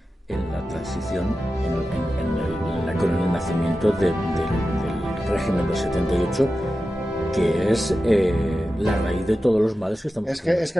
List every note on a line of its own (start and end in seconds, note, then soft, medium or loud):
0.30 0.38 C2 soft
0.30 4.47 G2 soft
0.30 0.48 E3 soft
0.30 4.47 E3 soft
0.30 0.48 G3 soft
0.30 4.47 G3 soft
0.30 0.48 C4 soft
0.30 0.80 E4 soft
0.30 4.47 G4 soft
0.30 0.48 A4 medium
0.30 0.39 A4 medium
0.30 2.38 E5 soft
0.30 1.33 A5 soft
0.48 0.56 C2 soft
0.48 0.56 E3 soft
0.48 0.56 G3 soft
0.48 0.66 B3 soft
0.48 0.67 G4 medium
0.48 0.67 G4 soft
0.66 0.74 C2 soft
0.66 0.74 C3 soft
0.66 0.74 E3 soft
0.66 0.84 A3 soft
0.66 0.84 F4 soft
0.66 0.84 F4 medium
0.83 0.91 C2 soft
0.83 0.92 C2 medium
0.83 1.01 E3 soft
0.83 1.00 G3 soft
0.83 1.01 C4 medium
0.83 1.38 E4 soft
0.83 1.02 G4 medium
0.83 1.02 G4 soft
1.02 1.09 C2 soft
1.02 1.09 E3 soft
1.02 1.09 G3 soft
1.02 1.09 G4 medium
1.02 1.19 E5 medium
1.02 1.20 E5 medium
1.19 1.27 C2 soft
1.19 1.27 C3 soft
1.19 1.27 E3 soft
1.19 1.37 F4 medium
1.19 1.37 D5 medium
1.36 1.44 C2 medium
1.36 1.53 E3 soft
1.36 1.53 G3 medium
1.36 1.54 E4 medium
1.36 2.92 G4 soft
1.36 1.54 C5 medium
1.36 1.44 C5 medium
1.36 1.90 G5 soft
1.54 1.61 C2 soft
1.54 1.62 C2 soft
1.54 1.61 E3 soft
1.54 1.61 G3 soft
1.54 1.72 G4 medium
1.54 1.72 E5 medium
1.71 1.78 C2 soft
1.71 1.79 C2 soft
1.71 1.78 C3 soft
1.71 1.78 E3 soft
1.71 1.90 F4 medium
1.71 1.79 D5 medium
1.71 1.90 D5 medium
1.89 1.96 C2 medium
1.89 1.97 C2 medium
1.89 2.05 E3 soft
1.89 2.05 G3 medium
1.89 2.07 E4 medium
1.89 2.06 C5 medium
1.89 2.07 C5 medium
1.89 2.42 E5 soft
2.06 2.14 C2 soft
2.06 2.13 E3 soft
2.06 2.13 G3 soft
2.06 2.25 E4 medium
2.06 2.24 C5 medium
2.06 2.15 C5 medium
2.24 2.31 C2 soft
2.24 2.31 C3 soft
2.24 2.31 E3 soft
2.24 2.59 D4 medium
2.24 2.58 B4 medium
2.24 2.59 B4 medium
2.42 2.49 E1 medium
2.42 2.49 E2 medium
2.42 2.58 E3 medium
2.42 2.58 G3 medium
2.42 4.00 E5 medium
2.42 2.93 G5 soft
2.59 2.67 E1 soft
2.59 2.66 E2 soft
2.59 2.66 E3 soft
2.59 2.66 G3 soft
2.59 2.77 D4 medium
2.59 2.67 B4 medium
2.59 2.77 B4 medium
2.77 2.84 E1 soft
2.77 2.84 E2 soft
2.77 2.84 E3 soft
2.77 2.85 C4 medium
2.77 2.94 A4 medium
2.93 3.01 E1 medium
2.93 3.01 E2 medium
2.93 3.10 E3 medium
2.93 3.10 G3 medium
2.93 3.11 E4 medium
2.93 4.00 G4 medium
2.93 3.10 B4 medium
2.93 3.02 B4 medium
2.93 3.45 G5 soft
3.11 3.18 E1 soft
3.11 3.18 E2 medium
3.11 3.18 E3 soft
3.11 3.18 G3 soft
3.11 3.28 D4 medium
3.11 3.28 B4 medium
3.11 3.29 B4 medium
3.28 3.36 E1 soft
3.28 3.36 E2 medium
3.28 3.36 E3 soft
3.28 3.46 C4 medium
3.28 3.46 A4 medium
3.46 3.53 E1 medium
3.46 3.53 E2 medium
3.46 3.62 E3 medium
3.46 3.62 G3 medium
3.46 3.63 B3 medium
3.46 3.54 G4 medium
3.46 3.64 G4 medium
3.46 3.97 E5 medium
3.63 3.71 E1 soft
3.63 3.70 E2 medium
3.63 3.70 E3 medium
3.63 3.70 G3 medium
3.63 3.81 C4 medium
3.63 3.80 A4 medium
3.63 3.72 A4 medium
3.80 3.88 E1 medium
3.80 3.88 E2 medium
3.80 3.88 E3 medium
3.80 3.98 D4 medium
3.80 3.98 B4 medium
3.80 3.99 B4 medium
3.98 4.06 E1 medium
3.98 4.06 E2 medium
3.98 4.15 E3 medium
3.98 4.15 G3 medium
3.98 4.49 B3 medium
3.98 4.50 E4 medium
3.98 4.51 G4 medium
3.98 4.50 E5 medium
3.98 4.49 G5 medium
4.16 4.23 E1 medium
4.16 4.23 E2 soft
4.16 4.23 E3 medium
4.16 4.23 G3 medium
4.33 4.40 E1 medium
4.33 4.40 E2 medium
4.33 4.41 E3 medium
4.49 4.57 C2 medium
4.49 4.58 C2 medium
4.49 8.62 G2 medium
4.49 4.99 C3 medium
4.49 4.66 E3 medium
4.49 8.62 E3 medium
4.49 4.66 G3 medium
4.49 8.62 G3 medium
4.49 4.67 C4 medium
4.49 4.99 E4 medium
4.49 8.62 G4 medium
4.49 4.68 A4 loud
4.49 4.68 A4 medium
4.49 4.99 E5 medium
4.49 4.99 G5 medium
4.67 4.75 C2 medium
4.67 4.74 E3 soft
4.67 4.74 G3 soft
4.67 4.85 B3 medium
4.67 4.85 G4 medium
4.67 4.76 G4 medium
4.85 4.92 C2 soft
4.85 4.92 C2 medium
4.85 4.92 C3 medium
4.85 4.92 E3 soft
4.85 4.92 A3 medium
4.85 5.03 F4 medium
4.85 4.93 F4 medium
5.02 5.09 C2 medium
5.02 5.10 C2 medium
5.02 5.19 E3 medium
5.02 5.18 G3 medium
5.02 5.09 C4 medium
5.02 5.53 E4 medium
5.02 5.10 G4 medium
5.02 5.20 G4 medium
5.02 5.54 E5 medium
5.02 5.53 G5 medium
5.19 5.27 C2 medium
5.19 5.27 C2 soft
5.19 5.27 E3 soft
5.19 5.27 G3 soft
5.19 5.27 G4 medium
5.19 5.37 E5 medium
5.19 5.27 E5 medium
5.36 5.44 C2 soft
5.36 5.44 C3 soft
5.36 5.44 E3 soft
5.36 5.55 F4 medium
5.36 5.54 D5 medium
5.36 5.44 D5 medium
5.54 5.61 C2 medium
5.54 5.62 C2 medium
5.54 5.70 E3 medium
5.54 5.71 G3 medium
5.54 6.06 E4 medium
5.54 5.63 E4 medium
5.54 5.61 C5 medium
5.54 5.72 C5 medium
5.54 6.07 E5 medium
5.54 6.07 G5 medium
5.71 5.79 C2 soft
5.71 5.79 E3 medium
5.71 5.79 G3 medium
5.71 5.79 G4 medium
5.71 5.89 E5 medium
5.71 5.79 E5 medium
5.89 5.96 C2 soft
5.89 5.97 C2 soft
5.89 5.97 C3 soft
5.89 5.97 E3 soft
5.89 5.99 F4 medium
5.89 6.08 D5 medium
5.89 6.07 D5 medium
6.06 6.14 C2 medium
6.06 6.15 C2 medium
6.06 6.24 E3 medium
6.06 6.24 G3 medium
6.06 6.60 E4 soft
6.06 6.26 E4 medium
6.06 6.26 C5 medium
6.06 6.61 E5 medium
6.06 6.61 G5 medium
6.25 6.33 C2 soft
6.25 6.32 E3 medium
6.25 6.32 G3 soft
6.25 6.34 C4 medium
6.25 6.44 A4 medium
6.25 6.33 A4 medium
6.42 6.51 C2 soft
6.42 6.51 C3 soft
6.42 6.51 E3 soft
6.42 6.52 D4 soft
6.42 6.61 B4 medium
6.42 6.62 B4 medium
6.61 6.69 C2 medium
6.61 6.70 C2 medium
6.61 6.79 E3 medium
6.61 6.79 G3 medium
6.61 8.61 E4 medium
6.61 8.25 E4 medium
6.61 8.25 C5 medium
6.61 8.28 C5 medium
6.61 8.62 E5 medium
6.61 8.62 G5 soft
6.80 6.87 C2 soft
6.80 6.88 C2 soft
6.80 6.88 E3 soft
6.80 6.88 G3 soft
6.98 7.05 C2 soft
6.98 7.06 C2 soft
6.98 7.06 C3 soft
6.98 7.06 E3 soft
7.16 7.24 C2 medium
7.16 7.34 E2 medium
7.16 7.34 E3 medium
7.16 7.34 G3 medium
7.35 7.43 C2 soft
7.35 7.53 D2 medium
7.35 7.43 E3 soft
7.35 7.43 G3 soft
7.53 7.72 C2 medium
7.53 7.61 C2 soft
7.53 7.61 C3 soft
7.53 7.61 E3 soft
7.71 7.79 C2 medium
7.71 7.90 D2 medium
7.71 7.89 E3 medium
7.71 7.89 G3 medium
7.90 7.98 C2 soft
7.90 8.09 E2 medium
7.90 7.98 E3 soft
7.90 7.99 G3 soft
8.08 8.17 C2 soft
8.08 8.28 D2 medium
8.08 8.16 C3 soft
8.08 8.16 E3 soft
8.28 8.36 C2 medium
8.28 8.47 C2 medium
8.28 8.45 E3 medium
8.28 8.46 G3 medium
8.47 8.55 C2 soft
8.47 8.66 E2 medium
8.47 8.55 E3 soft
8.47 8.55 G3 soft
8.66 8.74 C2 soft
8.66 8.84 D2 medium
8.66 8.74 C3 soft
8.66 8.74 E3 soft
8.85 9.06 C2 medium
8.85 9.01 G2 medium
8.85 9.02 C3 medium
8.85 9.05 E3 medium
8.85 9.01 E3 medium
8.85 9.00 G3 medium
8.85 9.05 C4 medium
8.85 9.01 E4 medium
8.85 9.00 G4 medium
8.85 9.06 G4 medium
8.85 9.06 C5 medium
8.85 9.00 C5 medium
8.85 9.01 E5 medium
8.85 9.06 G5 medium